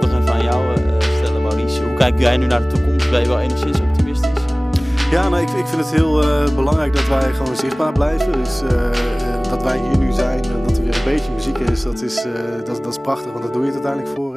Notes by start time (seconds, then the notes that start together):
Already playing: D3 D4 F#4 A4
0.03 D2 A3, kick, closed hi-hat
0.27 F#4 E5, closed hi-hat
0.40 cross-stick
0.52 F#2 A3, closed hi-hat
0.64 D2
0.77 D2 D4, kick, closed hi-hat
1.02 clap, closed hi-hat
1.26 F#4, closed hi-hat
1.51 A3, closed hi-hat
1.76 D4, closed hi-hat
2.01 D2 A3, kick, closed hi-hat
2.25 F#4 D5, closed hi-hat
2.50 A3, closed hi-hat
2.75 D2 D4, kick, closed hi-hat
3.00 clap, closed hi-hat
3.25 F#4, closed hi-hat
3.50 A3, closed hi-hat
3.63 cross-stick
3.74 D2 D4, kick, cross-stick, closed hi-hat
3.99 B1 B3, kick, closed hi-hat
4.23 D4 E5, closed hi-hat
4.37 cross-stick
4.49 B3, closed hi-hat
4.74 B1 C#4, kick, closed hi-hat
4.98 clap, closed hi-hat
5.23 D4, closed hi-hat
5.36 B2
5.48 B3, closed hi-hat
5.73 closed hi-hat
5.98 B1 A3 B3, kick, closed hi-hat
6.22 D4 D5, closed hi-hat
6.47 B3, closed hi-hat
6.72 B1, kick, closed hi-hat
6.97 clap, closed hi-hat
7.21 D4, closed hi-hat
7.46 B3, closed hi-hat
7.59 cross-stick
7.71 C#4, cross-stick, closed hi-hat
7.96 E1 E3 G3 B3 F#4, kick, closed hi-hat
8.20 F#4 E5, closed hi-hat
8.34 cross-stick
8.45 G1 G3, closed hi-hat
8.58 E1
8.70 E1 E4, kick, closed hi-hat
8.95 clap, closed hi-hat
9.20 F#4, closed hi-hat
9.44 G3, closed hi-hat
9.69 E4, closed hi-hat
9.94 E1 G3, kick, closed hi-hat
10.19 F#4 D5, closed hi-hat
10.44 G3, closed hi-hat
10.68 E1 E4, kick, closed hi-hat
10.93 clap, closed hi-hat
11.18 F#4, closed hi-hat
11.42 G3, closed hi-hat
11.55 cross-stick
11.67 E1 E4, kick, cross-stick, closed hi-hat
11.92 D2 D3 A3 F#4 A4
12.17 F#4 E5
12.42 A3
12.67 D4
13.16 F#4
13.41 A3
13.66 D4
13.91 A3